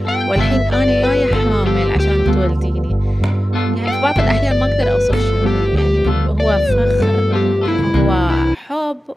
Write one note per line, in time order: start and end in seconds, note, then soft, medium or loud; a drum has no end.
0.00 0.32 G2 medium
0.00 0.32 G3 medium
0.00 0.32 B3 medium
0.00 0.32 F4 medium
0.00 0.32 A4 medium
0.04 0.25 B3 soft
0.04 0.25 F4 medium
0.04 0.24 A4 medium
0.04 0.37 G5 loud
0.04 cajon slap soft
0.36 1.27 G1 medium
0.36 4.12 G3 medium
0.36 0.56 G3 medium
0.36 4.12 B3 medium
0.36 0.56 B3 medium
0.36 4.12 F4 medium
0.36 0.56 F4 medium
0.36 4.12 A4 medium
0.36 0.57 A4 medium
0.36 cajon bass medium
0.41 0.69 E5 medium
0.73 1.01 D5 medium
1.03 1.32 B4 loud
1.31 1.90 G1 loud
1.31 1.52 F4 medium
1.31 1.51 A4 medium
1.31 cajon slap medium
1.35 1.52 B3 soft
1.35 1.64 A4 medium
1.64 1.82 G3 medium
1.64 1.83 B3 medium
1.64 1.83 F4 medium
1.64 1.95 G4 medium
1.64 1.84 A4 medium
1.95 2.24 D2 loud
2.00 2.28 G4 medium
2.26 2.85 D2 medium
2.26 2.45 G3 medium
2.26 2.46 B3 medium
2.26 2.46 F4 medium
2.26 2.46 A4 medium
2.26 cajon bass medium
2.26 cajon slap soft
2.57 cajon slap soft
2.89 3.18 G1 medium
2.89 cajon slap soft
3.21 4.12 G2 medium
3.21 cajon slap loud
3.53 3.72 G3 medium
3.53 3.72 B3 medium
3.53 3.73 F4 medium
3.53 3.73 A4 medium
3.53 cajon slap soft
3.84 4.05 B3 soft
3.84 4.04 F4 medium
3.84 4.04 A4 medium
3.84 4.17 G5 loud
3.84 cajon slap soft
4.15 5.07 G1 medium
4.15 4.35 G3 medium
4.15 4.47 G#3 medium
4.15 4.47 A#3 medium
4.15 4.35 B3 medium
4.15 4.47 C4 medium
4.15 4.36 F4 medium
4.15 4.47 F#4 medium
4.15 4.36 A4 medium
4.15 4.48 E5 medium
4.15 cajon bass loud
4.48 7.92 F3 medium
4.48 7.92 G3 medium
4.48 7.92 A3 medium
4.48 7.92 B3 medium
4.48 4.80 D5 medium
4.48 cajon slap soft
4.79 5.11 B4 medium
4.79 cajon slap soft
5.10 5.69 G1 loud
5.10 5.30 F4 soft
5.10 5.30 A4 soft
5.10 5.43 A4 medium
5.10 cajon slap loud
5.14 5.31 B3 soft
5.42 5.61 G3 medium
5.42 5.62 B3 medium
5.42 5.62 F4 medium
5.42 5.63 A4 medium
5.46 5.75 G4 medium
5.73 6.02 D2 loud
5.78 6.07 G4 loud
6.05 6.64 D2 medium
6.05 6.24 G3 medium
6.05 6.25 B3 medium
6.05 6.25 F4 medium
6.05 6.25 A4 medium
6.05 cajon bass medium
6.36 6.72 D5 medium
6.36 cajon slap soft
6.68 6.98 G1 medium
6.68 7.01 B4 medium
6.68 cajon slap soft
7.01 7.91 G2 medium
7.01 7.32 A4 medium
7.01 cajon slap medium
7.30 7.50 G3 soft
7.30 7.51 B3 medium
7.30 7.51 F4 medium
7.30 7.52 A4 medium
7.35 7.64 G4 medium
7.61 7.83 B3 soft
7.61 7.82 F4 medium
7.61 7.81 A4 medium
7.61 cajon slap soft
7.65 8.27 E4 medium
7.65 cajon slap medium
7.79 cajon bass medium
7.93 8.55 C2 loud
7.93 8.13 C3 medium
7.93 8.13 E3 medium
7.93 8.55 E3 medium
7.93 8.14 A#3 medium
7.93 8.55 C4 medium
7.93 8.55 D4 medium
7.93 8.14 D4 medium
7.93 8.55 A#4 medium
7.93 cajon bass medium
8.25 cajon slap soft
8.30 8.55 E4 medium